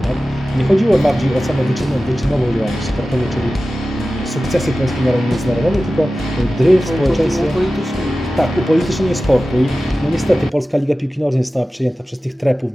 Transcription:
<<
  \new Staff \with { instrumentName = "Distorted electric guitar" } { \clef bass \time 4/4 \key cis \minor \tempo 4 = 68 <cis, gis, cis>4. <cis, gis, cis>4. <cis, gis, cis>4 | <cis, gis, cis>4. <cis, gis, cis>4. <cis, gis, cis>4 | <cis, gis, cis>4. <cis, gis, cis>4. <cis, gis, cis>4 | }
  \new Staff \with { instrumentName = "Fingered electric bass" } { \clef bass \time 4/4 \key cis \minor cis,,4 e,,4 e,,8 cis,,8 e,,8 e,,8 | cis,,4 e,,4 fis,,4 gis,,8 a,,8 | cis,,4 e,,4 e,,8 cis,,8 e,,8 e,,8 | }
  \new DrumStaff \with { instrumentName = "Drums" } \drummode { \time 4/4 <cymc bd>8 cymc8 cymc8 cymc8 <cymc sn>8 <cymc bd>8 cymc16 bd16 cymc8 | <cymc bd>8 cymc8 cymc8 cymc8 <cymc sn>8 <cymc bd>8 cymc16 bd16 cymc8 | <cymc bd>8 cymc8 cymc8 cymc8 <cymc sn>8 <cymc bd>8 cymc16 <bd sn>16 cymc8 | }
>>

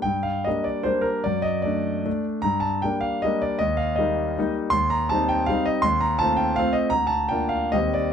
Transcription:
<<
  \new Staff \with { instrumentName = "Grand piano" } { \time 3/4 \key g \minor \tempo 4 = 155 g''8 f''8 ees''8 d''8 c''8 bes'8 | d''8 ees''8 d''4. r8 | bes''8 a''8 g''8 f''8 ees''8 d''8 | ees''8 f''8 ees''4. r8 |
\key bes \major c'''8 bes''8 a''8 g''8 f''8 ees''8 | c'''8 bes''8 a''8 g''8 f''8 ees''8 | bes''8 a''8 g''8 f''8 ees''8 d''8 | }
  \new Staff \with { instrumentName = "Grand piano" } { \time 3/4 \key g \minor g,4 <g bes d'>4 <g bes d'>4 | fis,4 <a d'>4 <a d'>4 | g,4 <g bes d'>4 <g bes d'>4 | ees,4 <g bes ees'>4 <g bes ees'>4 |
\key bes \major ees,4 <g c' ees'>4 <g c' ees'>4 | ees,4 <a c' f'>4 <a c' f'>4 | d,4 <bes d' f'>4 <ees, g c' g'>4 | }
>>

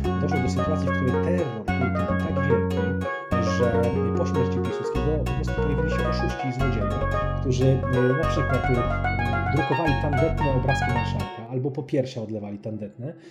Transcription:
<<
  \new Staff \with { instrumentName = "Steel pan" } { \time 4/4 \key fis \major \tempo 4 = 147 \tuplet 3/2 { fis'4 fis''8~ fis''8 dis''4 cis''4 ais'8 } r4 | \tuplet 3/2 { fis''8 eis''8 dis''8 cis''4 cis''8 ais'4 b'8~ b'8 cis''4 } | \tuplet 3/2 { dis''8 cis''8 b'8 } ais'8 gis'8 fis'8 ais'8 \tuplet 3/2 { fis'8 gis'8 ais'8 } | r4. ais'8 \tuplet 3/2 { b'8 cis''8 dis''8 } gis''8 fis''8 |
eis''8 dis''8 \tuplet 3/2 { cis''8 dis''4~ } dis''8 r8 \tuplet 3/2 { cis''8 b'8 cis''8 } | \tuplet 3/2 { dis''8 cis''8 eis''8 fis''8 dis''8 eis''8 fis''8 gis''8 eis''8 fis''8 gis''8 ais''8 } | \tuplet 3/2 { gis''4 fis''8~ fis''8 ais''4 gis''8 fis''8 ais''8~ } ais''4 | }
  \new Staff \with { instrumentName = "Cavaquinho" } { \time 4/4 \key fis \major <fis' gis' cis''>8 r16 <fis' gis' cis''>16 r16 <fis' gis' cis''>8. r8 <fis' gis' cis''>8 r16 <fis' gis' cis''>8 r16 | <fis' gis' cis''>8 r16 <fis' gis' cis''>16 r16 <fis' gis' cis''>8. r8 <fis' gis' cis''>8 r16 <fis' gis' cis''>8 r16 | <fis' ais' cis''>8 r16 <fis' ais' cis''>16 r16 <fis' ais' cis''>8. r8 <fis' ais' cis''>8 r16 <fis' ais' cis''>8 r16 | <fis' b' cis''>8 r16 <fis' b' cis''>16 r16 <fis' b' cis''>8. r8 <fis' b' cis''>8 r16 <fis' b' cis''>8 r16 |
<fis' gis' cis''>8 r16 <fis' gis' cis''>16 r16 <fis' gis' cis''>8. r8 <fis' gis' cis''>8 r16 <fis' gis' cis''>8 r16 | <fis' gis' cis''>8 r16 <fis' gis' cis''>16 r16 <fis' gis' cis''>8. r8 <fis' gis' cis''>8 r16 <fis' gis' cis''>8 r16 | <fis' ais' cis''>8 r16 <fis' ais' e''>16 r16 <fis' ais' cis''>8. r8 <fis' ais' cis''>8 r16 <fis' ais' cis''>8 r16 | }
  \new Staff \with { instrumentName = "Fingered electric bass" } { \clef bass \time 4/4 \key fis \major fis,4 fis,8 fis,2 r8 | fis,4 fis,8 fis,2 r8 | fis,4 fis,8 fis,2 r8 | b,,4 b,,8 b,,2 r8 |
fis,,4 fis,,8 fis,,2 r8 | fis,,4 fis,,8 fis,,2 r8 | fis,,4 fis,,8 fis,,2 r8 | }
>>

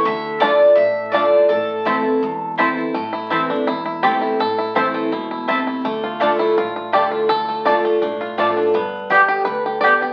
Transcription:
<<
  \new Staff \with { instrumentName = "Mandolin" } { \time 4/4 \key a \minor \tempo 4 = 166 e''4 d''4 e''4 d''4 | a'2. r4 | r1 | r1 |
r1 | r1 | r1 | }
  \new Staff \with { instrumentName = "Mandolin" } { \time 4/4 \key a \minor r4 <a f' d'' a''>16 r4. r16 <a f' d'' a''>16 r8. | r4 <c' e' c'' a''>16 r4. r16 <c' e' c'' a''>16 r8. | r4 <c' e' c'' a''>16 r4. r16 <c' e' c'' a''>16 r8. | r4 <c' e' c'' a''>16 r4. r16 <c' e' c'' a''>16 r8. |
r4 <a f' d'' a''>16 r4. r16 <a f' d'' a''>16 r8. | r4 <a f' d'' a''>16 r4. r16 <a f' d'' a''>16 r8. | r4 <b g' d'' g''>16 r4. r16 <b g' d'' g''>16 r8. | }
  \new Staff \with { instrumentName = "Five-string banjo" } { \time 4/4 \key a \minor << { r4 <a d' f'>8 r4. <a d' f'>8 r8 | r4 <a e'>8 r4. <a e'>8 r8 | r4. d'8 e'4 g'4 | a'4 c''2~ c''8 r8 |
r4. e'8 f'4 g'4 | a'4 d''2~ d''8 r8 | r4. g'8 b'4 d''4 | } \\ { r1 | r1 | a8 e'8 e'4. e'4 e'8~ | e'8 e'4 a8 e'8 e'8 a8 e'8 |
a8 f'8 d'4. f'4 f'8~ | f'8 a4 a8 d'8 f'8 f8 d'8 | b4 g'4. g'4 g'8 | } >> }
  \new Staff \with { instrumentName = "Steel-string acoustic guitar" } { \time 4/4 \key a \minor << { r4 <d a d' f'>8 <d' f'>8 r4 <d a d' f'>4 | r4 <e a c' e'>8 <c' e'>8 r4 <e a c' e'>8 <c' e'>8 | r4 <e a c' e'>8 <c' e'>8 r4 <e a c' e'>4 | r4 <e a c' e'>4 r2 |
r4 <d a d' f'>4 r4 <d a d' f'>4 | r4 <d a d' f'>4 r4 <d a d' f'>4 | r4 <d g b g'>4 r4 <d g b g'>8 <b g'>8 | } \\ { d2 a,2 | a,2 e,2 | a,2 e,2 | a,2 b,4 c4 |
d2 a,2 | d2 a,2 | g,2 d2 | } >> }
  \new Staff \with { instrumentName = "Upright bass" } { \clef bass \time 4/4 \key a \minor d,2 a,,2 | a,,2 e,,2 | a,,2 e,,2 | a,,2 e,,2 |
d,2 a,,2 | d,2 b,,4 a,,4 | g,,2 d,2 | }
>>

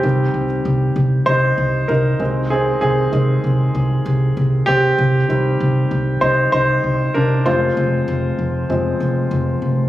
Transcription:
<<
  \new Staff \with { instrumentName = "Upright piano" } { \time 4/4 \key c \minor \tempo 4 = 97 g'2 <ees' c''>4 <ees' bes'>4 | <c' aes'>8 <c' aes'>4. r4. <c' g'>8~ | <c' g'>4. r8 <ees' c''>8 <ees' c''>4 <d' bes'>8 | <f' c''>2. r4 | }
  \new Staff \with { instrumentName = "Upright piano" } { \clef bass \time 4/4 \key c \minor <ees g c'>8 r2. <ees aes c'>8~ | <ees aes c'>4 <ees aes c'>8 r2 r8 | r8 <ees g c'>4. r2 | <f aes c'>2 <f aes c'>8 r4. | }
  \new Staff \with { instrumentName = "Upright bass" } { \clef bass \time 4/4 \key c \minor c,8 c,8 c,8 c,8 c,8 c,8 c,8 c,8~ | c,8 c,8 c,8 c,8 c,8 c,8 c,8 c,8 | c,8 c,8 c,8 c,8 c,8 c,8 c,8 c,8 | f,,8 f,,8 f,,8 f,,8 f,,8 f,,8 f,,8 f,,8 | }
>>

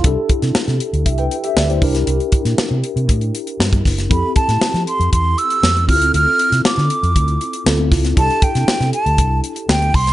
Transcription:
<<
  \new Staff \with { instrumentName = "Flute" } { \time 4/4 \key c \major \tempo 4 = 118 r1 | r1 | b''8 a''4 c'''8 c'''8 e'''4 f'''8 | f'''4 d'''2 r4 |
a''8 g''4 a''4 r8 g''8 c'''8 | }
  \new Staff \with { instrumentName = "Tine electric piano" } { \time 4/4 \key c \major << { r2 <g' e''>16 <b' g''>8 <g' e''>16 d''16 <e' c''>8 r16 | r1 | r1 | r1 |
r1 | } \\ { <d' e' g' a'>2.~ <d' e' g' a'>8 <d' e' g' bes'>8~ | <d' e' g' bes'>2.~ <d' e' g' bes'>8 r8 | <c' e' g' a'>2.~ <c' e' g' a'>8 <c' e' f' g' a'>8~ | <c' e' f' g' a'>2. <c' e' f' a'>4 |
<d' e' g' a'>2.~ <d' e' g' a'>8 r8 | } >> }
  \new Staff \with { instrumentName = "Fingered electric bass" } { \clef bass \time 4/4 \key c \major c,16 r8 c16 r16 c16 r16 d,16 c,8 r8 d,8 c,8 | c,16 r8 bes,16 r16 c16 r16 c16 a,8 r8 g,8 fis,,8 | f,16 r8 a,16 r16 f16 r16 f,16 e,8 r8 f,8 d,8 | d,16 r8 c16 r16 d16 r16 f,16 d,8 r8 d,8 des,8 |
c,16 r8 c16 r16 c16 r16 d,16 c,8 r8 d,8 c,8 | }
  \new DrumStaff \with { instrumentName = "Drums" } \drummode { \time 4/4 <hh bd>8 <hh bd>16 <hh sn>16 sn16 <hh sn>16 hh16 hh16 <hh bd>16 hh16 hh16 hh16 sn16 hh16 <hho bd>16 <hh sn>16 | hh16 hh16 <hh bd>16 <hh sn>16 sn8 hh16 hh16 <hh bd>16 hh16 hh16 hh16 sn16 <hh bd>16 <hho bd sn>16 <hh sn>16 | <hh bd>8 <hh bd>16 <hh sn>16 sn16 <hh sn>16 hh16 hh16 <hh bd>8 hh16 hh16 sn16 hh16 <hho bd>16 hh16 | hh8 hh16 <hh sn>16 sn16 sn16 hh16 hh16 <hh bd>16 hh16 hh16 hh16 sn8 <hho bd sn>16 <hh sn>16 |
<hh bd>16 hh16 <hh bd>16 <hh sn>16 sn16 <hh sn>16 hh16 hh16 <hh bd>8 hh16 hh16 sn16 hh16 <hho bd>16 <hh sn>16 | }
>>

